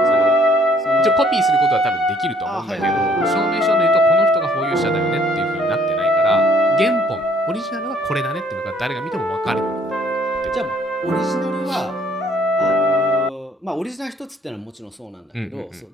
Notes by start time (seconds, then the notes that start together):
Already playing: E5
0.01 B3 D4
0.07 F#4
0.13 G4
0.84 E5
1.24 F#5
2.77 G3 B3 D4
2.81 G4 G5
3.14 F3 C4
3.20 D4 A4 F5
3.61 E5
4.39 D5
4.62 F5
4.71 F3 B3
4.75 D#3 C#4
4.80 A#4
5.59 D#5
5.98 E5
6.30 G3 D4
6.36 E4 D5
7.16 E5
7.54 D5
7.94 D5
8.34 C5
8.73 B4
9.12 A4
9.45 G3 C4
9.51 E4 A4
9.91 C5
11.03 E3 C4
11.09 F#3 D4 A4
11.89 D5
12.21 F#5
12.28 E5
12.60 G3 B3
12.67 D4 G4